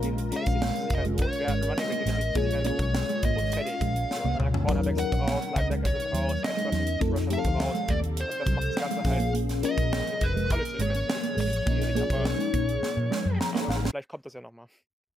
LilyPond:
<<
  \new Staff \with { instrumentName = "Lead electric guitar" } { \time 4/4 \key bes \phrygian \tempo 4 = 103 r8 f''4 ees''8 des''4 ees''4 | des''8 des''4 ees''8 f''4. r8 | r8 ges''4 ees''8 des''4 ees''4 | r8 f''4 d''8 c''4 f''4 |
r8 ees''4 ces''8 bes'8 des''4 des''8~ | des''2. r4 | }
  \new Staff \with { instrumentName = "FM electric piano" } { \time 4/4 \key bes \phrygian <aes des' f' bes'>8 <aes des' f' bes'>2 r4. | <aes des' f' aes'>8 <aes des' f' des''>2 r4. | <ges des' ees' bes'>8 <ges des' ees' bes'>2 r4. | <f c' ees' a'>8 <f c' ees' g' a'>2 r4 <f bes des' aes'>8~ |
<f bes des' aes'>8 <f bes des' bes'>2 r4. | <f bes des' ees'>8 <f bes des' aes'>2 r8 bes''8 f''8 | }
  \new Staff \with { instrumentName = "Clean electric guitar" } { \time 4/4 \key bes \phrygian bes16 r8 des'16 bes16 r8 aes16 r8 aes16 des'16 r16 bes16 aes16 r16 | bes16 r16 bes16 r8 aes16 bes16 r8. aes16 r8 bes16 r16 des'16 | ees'16 r8 des'16 bes16 r8 aes16 r8 ges16 bes16 r16 aes16 ges16 r16 | a16 r16 a16 r8 aes16 a16 r8. ges16 r8 aes16 r16 bes16 |
bes16 r8 des'16 bes16 r8 aes16 r8 aes16 des'16 r16 bes16 aes16 r16 | bes16 r16 bes16 r8 aes16 bes16 r8. aes16 r8 bes16 r16 des'16 | }
  \new Staff \with { instrumentName = "Fingered electric bass" } { \clef bass \time 4/4 \key bes \phrygian bes,,8. bes,,8 r16 f,,8. r16 aes,,8 r8 a,,8 | bes,,8. ces,8 r16 aes,,8. r16 bes,,8 r16 c,16 des,16 d,16 | ees,8. bes,,8 r16 des,8. r16 ees,8 r8 fes,8 | f,8. d,8 r16 ees,8. r16 c,8 r8 bes,,8~ |
bes,,8. bes,,8 r16 f,,8. r16 aes,,8 r8 a,,8 | bes,,8. ces,8 r16 bes,,8 r16 bes,16 r16 ges,16 r8 a,,8 | }
  \new DrumStaff \with { instrumentName = "Drums" } \drummode { \time 4/4 hh16 hh16 hh16 <hh bd>16 sn16 hh16 <hh bd>16 hh16 <hh bd>16 hh16 hh16 hh16 sn16 hh16 <hh sn>16 hh16 | <hh bd>16 hh16 hh16 <hh bd>16 sn16 hh16 <hh bd>16 hh16 hh16 hh16 <hh bd>16 hh16 sn8 toml16 tomfh16 | <hh bd>16 hh16 hh16 <hh bd>16 sn16 hh16 <hh bd>16 hh16 <hh bd>16 hh16 hh16 hh16 sn16 hh16 <hh sn>16 hh16 | <hh bd>16 <hh sn>16 hh16 <hh bd>16 sn16 hh16 <hh bd>16 hh16 hh16 hh16 <hh bd>16 hh16 sn16 hh16 <hho bd sn>16 hh16 |
hh16 <hh sn>16 hh16 <hh bd>16 sn16 hh16 <hh bd>16 hh16 <hh bd>16 hh16 hh16 hh16 sn16 hh16 hho16 hh16 | <hh bd>16 <hh sn>16 hh16 <hh bd>16 sn16 hh16 <hh bd>16 hh16 sn8 sn8 sn16 sn16 sn16 sn16 | }
>>